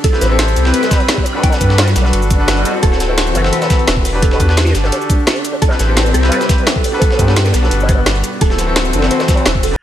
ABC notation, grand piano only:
X:1
M:4/4
L:1/16
Q:1/4=172
K:G
V:1 name="Grand piano"
z [CEGB]2 [CEGA]4 [CEGB]6- [CEGB] z [DFAB]- | [DFAB] [DFAB]2 [DFAB] z3 [DFAB]4 [DFAB]3 [CEFA]2- | [CEFA] [CEFA]2 [CEFA]4 [CEFA]6- [CEFA] z [DFGB]- | [DFGB] [DFGB]2 [DFGB] z3 [DFGA]8- [DFGA] |
z [CEGB]2 [CEGA]4 [CEGB]6- [CEGB] z [DFAB]- | [DFAB] [DFAB]2 [DFAB] z3 [DFAB]8- [DFAB] | z [CEFA]2 [CEFA]4 [CEFA]6- [CEFA] z [DFG] |]